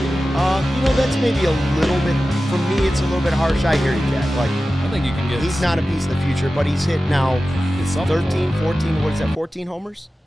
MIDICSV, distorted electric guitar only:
0, 0, Header, 1, 2, 480
1, 0, Start_track
1, 0, Tempo, 477707
1, 865, Time_signature, 4, 2, 24, 8
1, 9397, End_track
2, 0, Start_track
2, 0, Title_t, "Distorted electric guitar"
2, 0, Program_c, 0, 30
2, 0, Note_on_c, 0, 49, 100
2, 0, Note_on_c, 0, 56, 99
2, 0, Note_on_c, 0, 61, 112
2, 124, Note_off_c, 0, 61, 0
2, 128, Note_on_c, 0, 61, 79
2, 152, Note_off_c, 0, 56, 0
2, 156, Note_on_c, 0, 56, 64
2, 362, Note_off_c, 0, 49, 0
2, 366, Note_on_c, 0, 49, 76
2, 381, Note_off_c, 0, 56, 0
2, 385, Note_on_c, 0, 56, 82
2, 395, Note_off_c, 0, 61, 0
2, 399, Note_on_c, 0, 61, 84
2, 619, Note_off_c, 0, 61, 0
2, 623, Note_on_c, 0, 61, 83
2, 643, Note_off_c, 0, 56, 0
2, 647, Note_on_c, 0, 56, 66
2, 855, Note_off_c, 0, 49, 0
2, 859, Note_on_c, 0, 49, 83
2, 873, Note_off_c, 0, 56, 0
2, 877, Note_on_c, 0, 56, 92
2, 885, Note_off_c, 0, 61, 0
2, 889, Note_on_c, 0, 61, 103
2, 1093, Note_off_c, 0, 61, 0
2, 1097, Note_on_c, 0, 61, 81
2, 1121, Note_off_c, 0, 56, 0
2, 1125, Note_on_c, 0, 56, 62
2, 1340, Note_off_c, 0, 49, 0
2, 1344, Note_on_c, 0, 49, 91
2, 1348, Note_off_c, 0, 56, 0
2, 1352, Note_on_c, 0, 56, 106
2, 1364, Note_off_c, 0, 61, 0
2, 1368, Note_on_c, 0, 61, 105
2, 2064, Note_off_c, 0, 61, 0
2, 2068, Note_on_c, 0, 61, 71
2, 2079, Note_off_c, 0, 56, 0
2, 2091, Note_on_c, 0, 56, 58
2, 2295, Note_off_c, 0, 49, 0
2, 2307, Note_on_c, 0, 49, 81
2, 2318, Note_off_c, 0, 56, 0
2, 2328, Note_off_c, 0, 61, 0
2, 2330, Note_on_c, 0, 56, 81
2, 2332, Note_on_c, 0, 61, 86
2, 2540, Note_off_c, 0, 61, 0
2, 2544, Note_on_c, 0, 61, 75
2, 2560, Note_off_c, 0, 56, 0
2, 2572, Note_on_c, 0, 56, 68
2, 2774, Note_off_c, 0, 49, 0
2, 2786, Note_off_c, 0, 56, 0
2, 2786, Note_on_c, 0, 49, 94
2, 2791, Note_off_c, 0, 61, 0
2, 2798, Note_on_c, 0, 56, 92
2, 2803, Note_on_c, 0, 61, 102
2, 3009, Note_off_c, 0, 61, 0
2, 3021, Note_on_c, 0, 61, 74
2, 3034, Note_off_c, 0, 56, 0
2, 3046, Note_on_c, 0, 56, 66
2, 3251, Note_off_c, 0, 49, 0
2, 3263, Note_off_c, 0, 56, 0
2, 3263, Note_on_c, 0, 49, 91
2, 3275, Note_on_c, 0, 56, 102
2, 3279, Note_off_c, 0, 61, 0
2, 3291, Note_on_c, 0, 61, 104
2, 3970, Note_off_c, 0, 61, 0
2, 3982, Note_on_c, 0, 61, 72
2, 3995, Note_off_c, 0, 56, 0
2, 4007, Note_on_c, 0, 56, 58
2, 4206, Note_off_c, 0, 49, 0
2, 4219, Note_on_c, 0, 49, 78
2, 4220, Note_off_c, 0, 56, 0
2, 4232, Note_off_c, 0, 61, 0
2, 4232, Note_on_c, 0, 56, 85
2, 4244, Note_on_c, 0, 61, 87
2, 4456, Note_off_c, 0, 61, 0
2, 4468, Note_on_c, 0, 61, 70
2, 4485, Note_off_c, 0, 56, 0
2, 4497, Note_on_c, 0, 56, 64
2, 4687, Note_off_c, 0, 49, 0
2, 4692, Note_off_c, 0, 61, 0
2, 4706, Note_off_c, 0, 56, 0
2, 4706, Note_on_c, 0, 42, 90
2, 4720, Note_on_c, 0, 49, 90
2, 4731, Note_on_c, 0, 54, 88
2, 5177, Note_off_c, 0, 42, 0
2, 5181, Note_on_c, 0, 42, 73
2, 5184, Note_off_c, 0, 49, 0
2, 5197, Note_on_c, 0, 49, 76
2, 5207, Note_off_c, 0, 54, 0
2, 5211, Note_on_c, 0, 54, 82
2, 5405, Note_off_c, 0, 54, 0
2, 5409, Note_on_c, 0, 54, 75
2, 5422, Note_off_c, 0, 49, 0
2, 5434, Note_on_c, 0, 49, 57
2, 5647, Note_off_c, 0, 42, 0
2, 5651, Note_on_c, 0, 42, 97
2, 5658, Note_off_c, 0, 49, 0
2, 5670, Note_on_c, 0, 49, 93
2, 5671, Note_off_c, 0, 54, 0
2, 5675, Note_on_c, 0, 54, 93
2, 6116, Note_off_c, 0, 42, 0
2, 6128, Note_on_c, 0, 42, 76
2, 6138, Note_off_c, 0, 49, 0
2, 6150, Note_off_c, 0, 54, 0
2, 6150, Note_on_c, 0, 49, 85
2, 6154, Note_on_c, 0, 54, 85
2, 6593, Note_off_c, 0, 42, 0
2, 6605, Note_on_c, 0, 42, 93
2, 6610, Note_off_c, 0, 49, 0
2, 6622, Note_on_c, 0, 49, 85
2, 6629, Note_off_c, 0, 54, 0
2, 6633, Note_on_c, 0, 54, 101
2, 7085, Note_off_c, 0, 42, 0
2, 7097, Note_on_c, 0, 42, 77
2, 7100, Note_off_c, 0, 49, 0
2, 7112, Note_on_c, 0, 49, 86
2, 7118, Note_off_c, 0, 54, 0
2, 7122, Note_on_c, 0, 54, 89
2, 7341, Note_off_c, 0, 54, 0
2, 7345, Note_on_c, 0, 54, 77
2, 7356, Note_off_c, 0, 49, 0
2, 7368, Note_on_c, 0, 49, 58
2, 7574, Note_off_c, 0, 42, 0
2, 7585, Note_off_c, 0, 49, 0
2, 7586, Note_on_c, 0, 42, 89
2, 7597, Note_on_c, 0, 49, 103
2, 7603, Note_off_c, 0, 54, 0
2, 7607, Note_on_c, 0, 54, 111
2, 8052, Note_off_c, 0, 42, 0
2, 8065, Note_on_c, 0, 42, 76
2, 8067, Note_off_c, 0, 49, 0
2, 8079, Note_on_c, 0, 49, 82
2, 8089, Note_off_c, 0, 54, 0
2, 8093, Note_on_c, 0, 54, 86
2, 8531, Note_off_c, 0, 42, 0
2, 8538, Note_off_c, 0, 49, 0
2, 8545, Note_on_c, 0, 44, 94
2, 8557, Note_on_c, 0, 51, 92
2, 8564, Note_off_c, 0, 54, 0
2, 8568, Note_on_c, 0, 56, 93
2, 9028, Note_off_c, 0, 44, 0
2, 9032, Note_on_c, 0, 44, 74
2, 9034, Note_off_c, 0, 51, 0
2, 9046, Note_on_c, 0, 51, 81
2, 9056, Note_off_c, 0, 56, 0
2, 9060, Note_on_c, 0, 56, 85
2, 9264, Note_off_c, 0, 56, 0
2, 9268, Note_on_c, 0, 56, 76
2, 9278, Note_off_c, 0, 51, 0
2, 9290, Note_on_c, 0, 51, 58
2, 9397, Note_off_c, 0, 44, 0
2, 9397, Note_off_c, 0, 51, 0
2, 9397, Note_off_c, 0, 56, 0
2, 9397, End_track
0, 0, End_of_file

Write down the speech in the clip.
Uh, you know, that's maybe a little Yeah. bit for me. It's a little bit harsh. I hear you, Jack. Like I think you can get. he's not a piece of the future, but he's hit now get something for 13, him. 14, what is that? 14 homers?